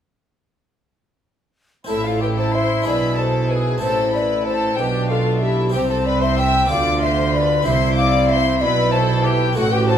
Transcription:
1.84 2.81 C4 medium
1.84 2.82 E4 medium
1.84 3.78 E4 medium
1.84 2.04 E4 medium
1.84 2.82 A4 medium
1.89 2.82 A1 medium
1.89 2.82 A2 medium
1.89 2.04 A4 medium
1.89 2.05 E5 loud
2.05 2.21 F4 medium
2.05 2.21 A4 medium
2.05 2.22 F5 medium
2.21 2.37 G4 medium
2.21 2.28 B4 medium
2.21 2.28 G5 medium
2.37 2.54 A4 medium
2.37 2.57 C5 medium
2.37 2.54 A5 medium
2.53 2.85 C5 medium
2.53 2.87 E5 medium
2.53 2.86 C6 loud
2.82 3.80 B1 medium
2.82 3.80 B2 medium
2.82 3.77 D4 medium
2.82 3.78 E4 soft
2.82 3.79 G#4 medium
2.82 3.17 B4 medium
2.82 3.17 B5 loud
2.86 3.78 B2 medium
2.86 3.18 D5 medium
3.16 3.49 A4 medium
3.16 3.52 C5 medium
3.16 3.49 A5 medium
3.48 3.82 G#4 medium
3.48 3.82 B4 medium
3.48 3.81 G#5 medium
3.78 4.76 A1 medium
3.78 4.76 A2 medium
3.78 5.68 C4 medium
3.78 5.68 E4 medium
3.78 5.69 A4 medium
3.78 4.13 A4 medium
3.78 4.13 A5 loud
3.82 4.74 A2 medium
3.82 4.77 E4 medium
3.82 4.14 C5 medium
4.13 4.47 B4 medium
4.13 4.46 D5 medium
4.13 4.45 B5 medium
4.46 4.78 A4 medium
4.46 4.78 C5 medium
4.46 4.78 A5 loud
4.78 5.72 B1 medium
4.78 5.72 B2 medium
4.78 5.70 B2 medium
4.78 5.74 D4 medium
4.78 5.10 G4 medium
4.78 5.12 B4 medium
4.78 5.10 G5 loud
5.09 5.42 F4 medium
5.09 5.44 A4 medium
5.09 5.41 F5 medium
5.41 5.73 E4 medium
5.41 5.74 G4 medium
5.41 5.73 E5 medium
5.70 6.65 C4 medium
5.70 6.66 E4 medium
5.70 5.89 G4 medium
5.70 6.66 G4 medium
5.70 5.79 G5 loud
5.74 6.70 C2 medium
5.74 6.70 C3 medium
5.74 6.66 C3 medium
5.74 6.68 C4 medium
5.74 5.90 C5 loud
5.90 5.96 A4 medium
5.90 6.08 C5 medium
5.90 6.06 A5 medium
6.05 6.22 B4 loud
6.05 6.21 D5 medium
6.05 6.22 B5 loud
6.21 6.37 C5 medium
6.21 6.38 E5 loud
6.21 6.37 C6 loud
6.37 6.70 E5 loud
6.37 6.70 G5 loud
6.37 6.70 E6 loud
6.66 7.61 B3 medium
6.66 7.62 F4 medium
6.66 7.63 G4 medium
6.66 7.01 D6 loud
6.70 7.64 D2 medium
6.70 7.62 D3 medium
6.70 7.64 D3 medium
6.70 7.66 F4 medium
6.70 7.02 D5 loud
6.70 7.04 F5 loud
7.02 7.34 C5 medium
7.02 7.34 E5 medium
7.02 7.33 C6 loud
7.34 7.67 B4 medium
7.34 7.66 D5 loud
7.34 7.66 B5 loud
7.63 8.62 C2 medium
7.63 9.52 C4 medium
7.63 9.52 E4 medium
7.63 8.60 E4 medium
7.63 9.53 G4 medium
7.63 7.96 E5 loud
7.63 7.98 C6 loud
7.67 8.62 C3 medium
7.67 8.58 C3 medium
7.67 7.99 C5 medium
7.97 8.31 D5 loud
7.97 8.30 F5 loud
7.97 8.29 D6 loud
8.28 8.63 C5 medium
8.28 8.63 E5 loud
8.28 8.61 C6 loud
8.60 9.57 B1 loud
8.60 9.53 B2 medium
8.60 9.58 B2 medium
8.60 9.55 E4 medium
8.60 8.94 B4 loud
8.60 8.92 D5 medium
8.60 8.92 B5 loud
8.92 9.26 A4 loud
8.92 9.24 C5 medium
8.92 9.25 A5 loud
9.24 9.57 G4 loud
9.24 9.57 B4 loud
9.24 9.57 G5 loud
9.53 9.97 C4 medium
9.53 9.97 E4 medium
9.53 9.97 F#4 medium
9.53 9.63 F#4 loud
9.53 9.73 A4 loud
9.57 9.97 A1 loud
9.57 9.97 A2 medium
9.57 9.97 F#4 medium
9.57 9.73 F#5 loud
9.72 9.88 G4 medium
9.72 9.88 B4 medium
9.72 9.89 G5 loud
9.88 9.97 A4 loud
9.88 9.97 C5 loud
9.88 9.97 A5 loud

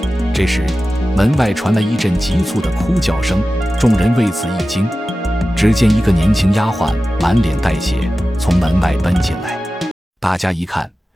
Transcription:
0.00 1.23 B1 loud
0.00 0.19 F#3 medium
0.00 7.86 A#3 medium
0.00 9.91 D#4 medium
0.00 9.91 G#4 medium
0.00 9.91 C#5 medium
0.00 2.64 F#5 medium
0.00 closed hi-hat medium
0.00 claves medium
0.11 closed hi-hat soft
0.15 closed hi-hat soft
0.19 0.30 A#3 medium
0.19 closed hi-hat soft
0.36 0.51 F#3 medium
0.36 kick loud
0.36 closed hi-hat medium
0.52 closed hi-hat medium
0.52 claves medium
0.68 0.84 B3 medium
0.68 snare loud
0.68 closed hi-hat medium
0.74 closed hi-hat medium
0.79 closed hi-hat medium
0.84 closed hi-hat soft
0.90 closed hi-hat soft
0.95 closed hi-hat soft
1.01 1.16 F#3 medium
1.17 closed hi-hat medium
1.33 kick loud
1.33 closed hi-hat soft
1.38 closed hi-hat soft
1.42 closed hi-hat medium
1.46 closed hi-hat medium
1.50 1.61 A#3 medium
1.66 1.82 F#3 medium
1.66 closed hi-hat medium
1.74 closed hi-hat medium
1.82 claves medium
1.99 2.09 G#3 loud
1.99 snare loud
1.99 closed hi-hat medium
2.15 2.33 F#1 loud
2.15 closed hi-hat soft
2.31 2.41 D#2 medium
2.31 2.38 F#3 medium
2.31 closed hi-hat medium
2.31 claves medium
2.39 closed hi-hat medium
2.48 2.54 A#3 medium
2.48 closed hi-hat medium
2.56 closed hi-hat medium
2.63 3.84 A#1 loud
2.63 2.80 F3 medium
2.63 3.10 C#5 medium
2.63 9.91 C#5 medium
2.63 closed hi-hat medium
2.63 claves medium
2.72 closed hi-hat soft
2.80 2.91 A#3 medium
2.80 kick loud
2.80 closed hi-hat soft
2.80 low conga medium
2.96 3.12 F3 medium
2.96 closed hi-hat medium
3.11 3.63 C#5 medium
3.29 3.45 C#4 medium
3.29 snare loud
3.29 closed hi-hat medium
3.29 claves medium
3.60 3.77 F3 medium
3.60 3.92 F5 loud
3.60 closed hi-hat soft
3.66 7.86 F5 medium
3.66 closed hi-hat soft
3.70 closed hi-hat soft
3.74 closed hi-hat medium
3.78 closed hi-hat medium
3.78 claves medium
3.82 closed hi-hat medium
3.86 closed hi-hat medium
3.90 4.61 F5 loud
3.90 closed hi-hat medium
3.94 4.04 A#1 medium
3.94 closed hi-hat medium
4.03 closed hi-hat soft
4.11 4.21 A#3 medium
4.27 closed hi-hat medium
4.43 closed hi-hat medium
4.43 claves medium
4.58 4.70 F4 loud
4.58 4.92 D#5 loud
4.58 kick loud
4.58 snare loud
4.58 closed hi-hat medium
4.91 5.03 C#4 medium
4.91 5.22 F5 loud
4.91 closed hi-hat medium
5.09 5.24 F3 medium
5.09 closed hi-hat medium
5.09 low conga medium
5.09 claves medium
5.23 6.45 A#1 loud
5.23 5.40 F3 medium
5.23 5.70 F5 loud
5.23 closed hi-hat medium
5.41 5.52 A#3 medium
5.41 kick loud
5.41 closed hi-hat soft
5.41 low conga medium
5.45 low conga medium
5.49 low conga medium
5.53 low conga soft
5.57 5.73 F3 medium
5.57 closed hi-hat medium
5.57 low conga soft
5.57 claves medium
5.62 low conga soft
5.66 low conga soft
5.70 6.23 C#5 medium
5.70 low conga soft
5.74 closed hi-hat medium
5.90 6.06 C#4 medium
5.90 snare loud
5.90 closed hi-hat medium
6.21 6.38 F3 medium
6.21 6.56 D#5 medium
6.21 closed hi-hat medium
6.21 claves medium
6.39 kick loud
6.39 closed hi-hat medium
6.54 7.16 C#5 medium
6.54 closed hi-hat medium
6.72 6.82 A#3 medium
6.88 7.75 A#1 medium
6.88 closed hi-hat medium
6.88 claves medium
7.04 closed hi-hat medium
7.19 7.31 F4 loud
7.19 7.65 C#5 medium
7.19 kick loud
7.19 snare loud
7.19 closed hi-hat medium
7.37 closed hi-hat soft
7.37 claves medium
7.53 7.64 C#4 medium
7.53 closed hi-hat soft
7.59 closed hi-hat soft
7.64 closed hi-hat medium
7.69 7.85 F3 medium
7.69 closed hi-hat medium
7.75 closed hi-hat medium
7.80 closed hi-hat medium
7.86 9.06 B1 loud
7.86 9.91 A#2 medium
7.86 8.01 F#3 medium
7.86 closed hi-hat medium
8.02 8.13 A#3 medium
8.02 closed hi-hat soft
8.02 low conga medium
8.02 claves medium
8.18 8.34 F#3 medium
8.18 kick loud
8.18 closed hi-hat medium
8.35 closed hi-hat soft
8.40 closed hi-hat soft
8.46 9.11 D#5 medium
8.46 closed hi-hat soft
8.51 8.66 B3 medium
8.51 snare loud
8.51 closed hi-hat medium
8.56 closed hi-hat soft
8.62 closed hi-hat soft
8.67 claves medium
8.83 8.99 F#3 medium
8.83 closed hi-hat medium
9.00 kick medium
9.00 closed hi-hat medium
9.04 kick medium
9.08 kick medium
9.12 9.46 F#5 loud
9.12 kick medium
9.16 9.26 B1 medium
9.16 kick medium
9.16 closed hi-hat medium
9.16 claves medium
9.20 9.91 F#4 medium
9.20 kick loud
9.24 kick loud
9.28 kick loud
9.32 9.43 A#3 medium
9.47 9.91 G#5 loud
9.47 closed hi-hat medium
9.65 closed hi-hat medium
9.81 9.91 D#4 loud
9.81 snare loud
9.81 closed hi-hat medium
9.81 claves medium

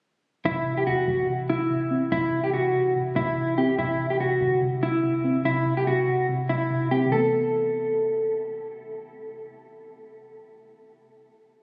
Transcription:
0.45 0.88 A1 loud
0.45 0.65 C3 medium
0.45 0.75 E4 loud
0.66 0.86 C3 medium
0.78 0.85 G4 medium
0.87 1.07 E2 loud
0.87 1.07 C3 medium
0.87 1.26 F#4 medium
1.08 2.08 A1 loud
1.08 1.27 C3 medium
1.29 1.48 C3 medium
1.49 1.69 C3 medium
1.49 2.08 E4 medium
1.70 2.11 C3 medium
1.91 2.95 C4 medium
2.12 3.12 A1 loud
2.12 2.31 C3 loud
2.12 2.42 E4 loud
2.33 2.52 C3 medium
2.44 2.52 G4 medium
2.53 2.73 C3 medium
2.53 2.93 F#4 medium
2.74 2.94 C3 medium
2.95 3.15 C3 medium
3.16 3.76 A1 loud
3.16 3.35 C3 medium
3.16 3.55 E4 medium
3.37 3.77 C3 medium
3.58 3.79 C4 loud
3.58 3.75 G4 medium
3.78 4.38 A1 loud
3.78 3.98 C3 loud
3.78 4.09 E4 loud
3.99 4.19 C3 medium
4.10 4.18 G4 medium
4.20 4.40 C3 medium
4.20 4.59 F#4 medium
4.41 5.41 G1 loud
4.41 4.61 C3 medium
4.62 4.81 C3 medium
4.83 5.02 C3 medium
4.83 5.42 E4 medium
5.03 5.44 C3 medium
5.24 6.29 C4 medium
5.45 5.65 C3 loud
5.45 5.75 E4 loud
5.66 5.86 C3 medium
5.77 5.85 G4 medium
5.87 6.07 C3 medium
5.87 6.26 F#4 medium
6.08 6.28 C3 medium
6.29 6.48 C3 loud
6.49 6.69 C3 medium
6.49 6.89 E4 medium
6.70 7.05 C3 medium
6.91 7.12 C4 medium
6.91 7.08 G4 medium
7.06 10.52 C3 medium
7.06 10.56 E3 medium
7.12 10.60 A3 medium
7.12 8.33 A4 medium
7.18 10.64 B3 medium

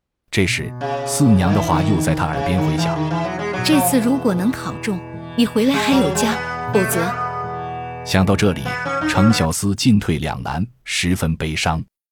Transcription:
0.47 3.57 B2 soft
0.81 1.42 C#3 medium
1.24 2.01 E3 medium
1.43 1.71 E3 medium
1.72 2.33 D#3 medium
2.01 4.36 E3 soft
2.33 2.57 C#3 medium
2.58 2.77 D#3 medium
2.78 5.90 E2 soft
2.78 2.95 E3 medium
2.96 3.10 D#3 medium
3.11 3.25 E3 medium
3.24 3.38 F#3 medium
3.39 3.53 G#3 medium
3.53 3.70 F#3 medium
3.57 6.67 B2 medium
3.72 3.91 F3 medium
3.91 5.37 E3 medium
4.36 5.13 E3 soft
5.13 7.43 E3 medium
5.73 5.91 G#3 medium
5.91 9.00 E2 medium
5.91 6.15 F#3 medium
6.15 6.32 G#3 medium
6.31 6.73 B3 medium
6.67 9.45 B2 soft
6.73 6.91 A3 medium
6.91 7.10 A#3 medium
7.10 8.13 B3 medium
7.43 8.22 E3 soft
8.22 9.45 E3 soft
8.65 8.85 B3 medium
8.85 9.01 C#4 medium
9.01 9.45 E2 soft
9.01 9.14 D#4 medium
9.15 9.29 C#4 medium
9.30 9.45 B3 medium

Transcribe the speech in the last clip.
这时，四娘的话又在他耳边回响：“这次如果能考中，你回来还有家；否则……”想到这里，程小思进退两难，十分悲伤。